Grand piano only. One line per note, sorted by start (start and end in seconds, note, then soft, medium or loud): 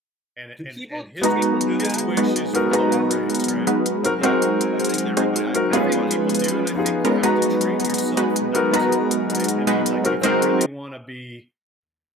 1.21 2.52 B3 medium
1.21 2.52 D#4 medium
1.21 2.53 F#4 medium
1.21 2.54 A#5 medium
2.53 2.60 B3 medium
2.53 2.60 D#4 medium
2.53 2.61 F#4 medium
2.53 2.61 A#4 medium
2.71 4.01 B3 medium
2.71 4.02 D#4 medium
2.71 4.03 F#4 medium
2.75 4.03 A#5 medium
4.04 4.10 C4 medium
4.04 4.10 D#4 medium
4.04 4.11 F#4 medium
4.04 4.11 A#4 medium
4.21 5.52 C4 medium
4.21 5.52 D#4 medium
4.21 5.53 F#4 medium
4.21 5.54 A#4 medium
5.53 5.60 C4 medium
5.53 5.60 D#4 medium
5.53 5.61 F#4 medium
5.53 5.61 A#4 medium
5.71 6.73 B3 medium
5.71 6.75 D#4 medium
5.71 6.75 F4 medium
5.75 6.76 G#4 medium
6.75 7.20 B3 medium
6.75 7.21 D#4 medium
6.75 7.22 F4 medium
6.79 7.22 G#4 medium
7.21 8.52 B3 medium
7.21 8.52 D#4 medium
7.21 8.53 F#4 medium
7.25 8.54 A#5 medium
8.54 8.60 B3 medium
8.54 8.60 D#4 medium
8.54 8.61 F#4 medium
8.54 8.61 A#4 medium
8.71 10.02 B3 medium
8.71 10.02 D#4 medium
8.71 10.03 F#4 medium
8.76 10.04 A#5 medium
10.04 10.10 C4 medium
10.04 10.11 D#4 medium
10.04 10.11 F#4 medium
10.04 10.11 A#4 medium
10.22 10.66 C4 medium
10.22 10.66 D#4 medium
10.22 10.66 F#4 medium
10.22 10.66 A#4 medium